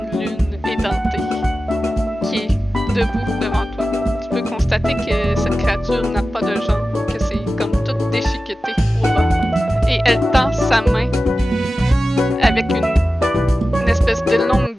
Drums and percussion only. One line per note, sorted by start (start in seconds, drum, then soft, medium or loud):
0.12 closed hi-hat medium
0.12 low conga medium
0.25 cross-stick medium
0.25 closed hi-hat medium
0.25 high conga medium
0.39 kick medium
0.39 closed hi-hat soft
0.65 closed hi-hat medium
0.78 cross-stick medium
0.78 closed hi-hat soft
0.78 high conga medium
0.91 kick medium
0.91 closed hi-hat soft
0.91 low conga medium
1.05 high conga medium
1.18 closed hi-hat medium
1.18 high conga medium
1.18 low conga medium
1.31 cross-stick medium
1.31 closed hi-hat medium
1.44 kick loud
1.44 closed hi-hat medium
1.71 closed hi-hat medium
1.84 cross-stick medium
1.84 closed hi-hat medium
1.96 kick medium
1.96 closed hi-hat medium
1.96 high conga medium
2.22 closed hi-hat medium
2.22 low conga medium
2.35 cross-stick medium
2.35 closed hi-hat medium
2.35 high conga medium
2.49 kick medium
2.49 closed hi-hat medium
2.76 closed hi-hat medium
2.87 cross-stick medium
2.87 closed hi-hat medium
2.87 high conga medium
3.01 kick medium
3.01 closed hi-hat medium
3.01 low conga medium
3.14 high conga medium
3.27 closed hi-hat medium
3.27 low conga medium
3.41 cross-stick medium
3.41 closed hi-hat medium
3.54 kick loud
3.54 closed hi-hat medium
3.80 closed hi-hat medium
3.93 cross-stick medium
3.93 closed hi-hat medium
4.06 kick medium
4.06 closed hi-hat medium
4.06 high conga medium
4.32 closed hi-hat medium
4.32 low conga medium
4.45 cross-stick medium
4.45 closed hi-hat medium
4.45 high conga medium
4.59 kick medium
4.59 closed hi-hat medium
4.85 closed hi-hat medium
4.97 cross-stick medium
4.97 closed hi-hat soft
4.97 high conga medium
5.11 kick medium
5.11 closed hi-hat medium
5.11 low conga medium
5.24 high conga medium
5.37 closed hi-hat medium
5.37 high conga medium
5.37 low conga medium
5.51 cross-stick medium
5.51 closed hi-hat medium
5.64 kick loud
5.64 closed hi-hat medium
5.91 closed hi-hat medium
6.04 cross-stick medium
6.04 closed hi-hat medium
6.16 kick medium
6.16 closed hi-hat medium
6.16 high conga medium
6.42 closed hi-hat medium
6.42 low conga medium
6.55 cross-stick medium
6.55 closed hi-hat medium
6.55 high conga medium
6.69 kick loud
6.69 closed hi-hat medium
6.95 closed hi-hat medium
7.08 cross-stick medium
7.08 closed hi-hat medium
7.21 kick medium
7.21 closed hi-hat medium
7.21 low conga medium
7.34 high conga medium
7.47 closed hi-hat medium
7.47 low conga medium
7.60 cross-stick medium
7.60 closed hi-hat medium
7.73 kick loud
7.73 closed hi-hat medium
7.99 closed hi-hat medium
8.13 cross-stick medium
8.13 closed hi-hat medium
8.25 kick medium
8.25 crash medium
8.78 kick loud
8.78 crash loud
9.04 cross-stick loud
9.04 closed hi-hat medium
9.17 closed hi-hat medium
9.30 kick medium
9.30 closed hi-hat medium
9.43 high conga medium
9.56 closed hi-hat medium
9.56 low conga medium
9.70 closed hi-hat medium
9.82 kick loud
9.82 closed hi-hat medium
10.09 cross-stick loud
10.09 closed hi-hat medium
10.22 closed hi-hat medium
10.34 kick medium
10.34 closed hi-hat medium
10.34 high conga medium
10.34 low conga medium
10.61 closed hi-hat medium
10.74 closed hi-hat medium
10.87 kick loud
10.87 closed hi-hat medium
11.13 cross-stick medium
11.13 closed hi-hat medium
11.26 closed hi-hat medium
11.39 kick medium
11.39 closed hi-hat medium
11.52 high conga medium
11.64 closed hi-hat medium
11.64 low conga medium
11.78 closed hi-hat medium
11.91 kick loud
11.91 closed hi-hat medium
12.17 cross-stick medium
12.17 closed hi-hat medium
12.30 closed hi-hat medium
12.43 kick medium
12.43 closed hi-hat medium
12.43 high conga medium
12.43 low conga medium
12.69 closed hi-hat medium
12.69 low conga medium
12.82 closed hi-hat medium
12.95 kick loud
12.95 closed hi-hat medium
13.22 cross-stick loud
13.22 closed hi-hat medium
13.35 closed hi-hat medium
13.48 kick medium
13.48 closed hi-hat medium
13.61 high conga medium
13.74 closed hi-hat medium
13.74 low conga medium
13.88 closed hi-hat medium
14.01 kick loud
14.01 closed hi-hat medium
14.27 cross-stick medium
14.27 closed hi-hat medium
14.40 closed hi-hat medium
14.53 kick medium
14.53 closed hi-hat medium
14.53 high conga medium
14.53 low conga medium